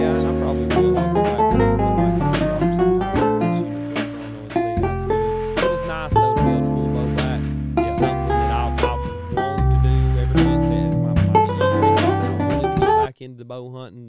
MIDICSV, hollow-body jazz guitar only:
0, 0, Header, 1, 2, 480
1, 0, Start_track
1, 0, Tempo, 809717
1, 1864, Time_signature, 4, 2, 24, 8
1, 3779, Tempo, 800000
1, 7789, End_track
2, 0, Start_track
2, 0, Title_t, "Hollow-body jazz guitar"
2, 0, Program_c, 0, 26
2, 0, Note_on_c, 0, 51, 43
2, 0, Note_on_c, 0, 58, 49
2, 0, Note_on_c, 0, 61, 46
2, 0, Note_on_c, 0, 66, 53
2, 444, Note_off_c, 0, 66, 0
2, 452, Note_on_c, 0, 66, 60
2, 454, Note_off_c, 0, 51, 0
2, 456, Note_on_c, 0, 54, 52
2, 573, Note_off_c, 0, 54, 0
2, 573, Note_off_c, 0, 66, 0
2, 575, Note_on_c, 0, 53, 57
2, 575, Note_on_c, 0, 65, 71
2, 682, Note_off_c, 0, 65, 0
2, 684, Note_on_c, 0, 68, 72
2, 689, Note_off_c, 0, 58, 0
2, 691, Note_on_c, 0, 56, 62
2, 738, Note_off_c, 0, 53, 0
2, 788, Note_off_c, 0, 68, 0
2, 791, Note_off_c, 0, 56, 0
2, 821, Note_on_c, 0, 69, 60
2, 828, Note_on_c, 0, 57, 52
2, 889, Note_on_c, 0, 54, 40
2, 895, Note_off_c, 0, 69, 0
2, 899, Note_off_c, 0, 57, 0
2, 902, Note_off_c, 0, 61, 0
2, 902, Note_on_c, 0, 58, 42
2, 916, Note_on_c, 0, 60, 47
2, 943, Note_off_c, 0, 58, 0
2, 946, Note_on_c, 0, 70, 72
2, 950, Note_on_c, 0, 58, 57
2, 1058, Note_off_c, 0, 58, 0
2, 1059, Note_off_c, 0, 70, 0
2, 1061, Note_on_c, 0, 56, 44
2, 1061, Note_on_c, 0, 68, 56
2, 1170, Note_off_c, 0, 56, 0
2, 1172, Note_on_c, 0, 65, 63
2, 1175, Note_on_c, 0, 53, 52
2, 1222, Note_off_c, 0, 68, 0
2, 1274, Note_off_c, 0, 65, 0
2, 1276, Note_off_c, 0, 53, 0
2, 1303, Note_on_c, 0, 50, 50
2, 1309, Note_on_c, 0, 62, 63
2, 1379, Note_off_c, 0, 50, 0
2, 1380, Note_off_c, 0, 62, 0
2, 1427, Note_on_c, 0, 63, 57
2, 1431, Note_on_c, 0, 51, 45
2, 1547, Note_off_c, 0, 51, 0
2, 1547, Note_off_c, 0, 63, 0
2, 1549, Note_on_c, 0, 65, 60
2, 1550, Note_on_c, 0, 53, 43
2, 1652, Note_off_c, 0, 54, 0
2, 1653, Note_on_c, 0, 66, 65
2, 1659, Note_on_c, 0, 54, 54
2, 1708, Note_off_c, 0, 65, 0
2, 1709, Note_off_c, 0, 53, 0
2, 1756, Note_off_c, 0, 66, 0
2, 1759, Note_off_c, 0, 54, 0
2, 1784, Note_on_c, 0, 55, 49
2, 1784, Note_on_c, 0, 67, 57
2, 1859, Note_off_c, 0, 67, 0
2, 1860, Note_off_c, 0, 55, 0
2, 1870, Note_on_c, 0, 62, 43
2, 1873, Note_off_c, 0, 60, 0
2, 1880, Note_on_c, 0, 69, 48
2, 1889, Note_on_c, 0, 72, 50
2, 1898, Note_off_c, 0, 69, 0
2, 1905, Note_on_c, 0, 69, 75
2, 1910, Note_on_c, 0, 57, 60
2, 2019, Note_off_c, 0, 69, 0
2, 2022, Note_on_c, 0, 65, 68
2, 2025, Note_on_c, 0, 53, 59
2, 2047, Note_off_c, 0, 57, 0
2, 2122, Note_off_c, 0, 65, 0
2, 2124, Note_off_c, 0, 53, 0
2, 2702, Note_on_c, 0, 65, 59
2, 2838, Note_off_c, 0, 65, 0
2, 2865, Note_on_c, 0, 67, 67
2, 3000, Note_off_c, 0, 67, 0
2, 3024, Note_on_c, 0, 69, 66
2, 3301, Note_off_c, 0, 69, 0
2, 3327, Note_off_c, 0, 72, 0
2, 3334, Note_on_c, 0, 72, 75
2, 3615, Note_off_c, 0, 72, 0
2, 3650, Note_on_c, 0, 69, 64
2, 3768, Note_on_c, 0, 50, 39
2, 3781, Note_off_c, 0, 62, 0
2, 3792, Note_on_c, 0, 57, 44
2, 3814, Note_on_c, 0, 60, 46
2, 3832, Note_on_c, 0, 65, 46
2, 4361, Note_off_c, 0, 69, 0
2, 4611, Note_off_c, 0, 65, 0
2, 4618, Note_on_c, 0, 65, 68
2, 4735, Note_off_c, 0, 50, 0
2, 4747, Note_off_c, 0, 57, 0
2, 4753, Note_off_c, 0, 60, 0
2, 4755, Note_off_c, 0, 65, 0
2, 4755, Note_on_c, 0, 59, 47
2, 4767, Note_on_c, 0, 65, 50
2, 4768, Note_on_c, 0, 67, 71
2, 4910, Note_off_c, 0, 67, 0
2, 4933, Note_on_c, 0, 68, 64
2, 5216, Note_off_c, 0, 68, 0
2, 5253, Note_on_c, 0, 71, 82
2, 5535, Note_off_c, 0, 71, 0
2, 5577, Note_on_c, 0, 67, 65
2, 5708, Note_off_c, 0, 59, 0
2, 5714, Note_off_c, 0, 65, 0
2, 6163, Note_on_c, 0, 52, 49
2, 6195, Note_on_c, 0, 59, 46
2, 6228, Note_on_c, 0, 62, 46
2, 6282, Note_off_c, 0, 67, 0
2, 6763, Note_on_c, 0, 69, 81
2, 6813, Note_off_c, 0, 69, 0
2, 6848, Note_on_c, 0, 71, 67
2, 6917, Note_off_c, 0, 71, 0
2, 6920, Note_on_c, 0, 72, 96
2, 6975, Note_off_c, 0, 52, 0
2, 6983, Note_on_c, 0, 52, 42
2, 6986, Note_off_c, 0, 59, 0
2, 6990, Note_off_c, 0, 62, 0
2, 6993, Note_on_c, 0, 59, 44
2, 6997, Note_on_c, 0, 62, 39
2, 7025, Note_off_c, 0, 72, 0
2, 7048, Note_on_c, 0, 69, 90
2, 7128, Note_off_c, 0, 69, 0
2, 7169, Note_on_c, 0, 67, 74
2, 7282, Note_off_c, 0, 59, 0
2, 7289, Note_on_c, 0, 59, 52
2, 7313, Note_off_c, 0, 67, 0
2, 7385, Note_off_c, 0, 62, 0
2, 7392, Note_on_c, 0, 62, 74
2, 7454, Note_off_c, 0, 59, 0
2, 7501, Note_off_c, 0, 62, 0
2, 7536, Note_on_c, 0, 67, 63
2, 7613, Note_off_c, 0, 67, 0
2, 7616, Note_off_c, 0, 52, 0
2, 7645, Note_on_c, 0, 69, 89
2, 7772, Note_off_c, 0, 69, 0
2, 7789, End_track
0, 0, End_of_file